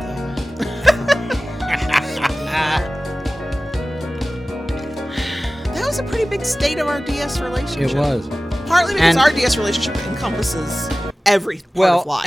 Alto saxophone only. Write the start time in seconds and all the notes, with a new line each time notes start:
Already playing: F#4
1.62 F#5
2.30 D#5
2.79 C#5
3.74 B4
4.01 A#4
6.41 B4
6.52 C#5
6.63 B4
7.10 G#4
7.36 F4